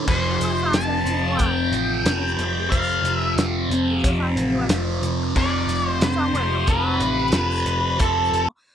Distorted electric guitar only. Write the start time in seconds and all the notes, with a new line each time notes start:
0.06 F2 C3 F3
1.06 F2 C3 F3
2.04 F2 C3 F3
2.70 F2 C3 F3
3.70 F2 C3 F3
4.69 F2 C3 F3
5.36 F2 C3 F3
6.34 F2 C3 F3
7.32 F2 C3 F3
7.99 F2 C3 F3